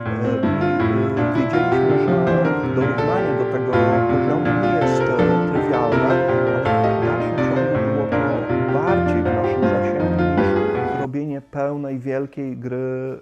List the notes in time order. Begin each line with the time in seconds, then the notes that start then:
0.05 A2
0.24 C4
0.43 G2 E4
0.61 F4
0.79 A2 E4
1.17 A#2 D4
1.35 E4
1.53 B2 F4
1.72 C3 G4
1.89 D3
2.08 F3
2.27 E3 C5
2.45 D3 A#4
2.63 C3
2.81 A#2
2.98 A4
3.18 G4
3.73 A2 F4
3.91 A#2
4.09 C3
4.27 D3
4.45 A#2 D4
4.63 F4
4.81 C3 C4 A4
5.00 A#4
5.19 F3 D4 A4
5.55 D3 D#4 G4
5.73 A4
5.92 C3 E4 A#4
6.10 F4 C5
6.28 A#2 G4
6.47 A#4
6.65 A2 A4 F5
6.84 G4 D#5
7.02 A#2 F4
7.20 D#4
7.37 C3 D5
7.56 C5
7.74 A2
8.12 A#2 D4 A#4
8.31 D#4
8.49 C3 F4
8.68 G4
8.87 F2 F4 D5
9.06 D4
9.25 G#2 F4 C5
9.44 G4
9.62 G2 F4 C5
10.00 F2 D#4
10.19 F4
10.37 G2 G4 B4
10.56 G#4
10.75 B2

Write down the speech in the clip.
i wiedzieliśmy, że dorównanie do tego poziomu nie jest e, trywialne, ale w dalszym ciągu było to bardziej w naszym zasięgu niż zrobienie pełnej, wielkiej gry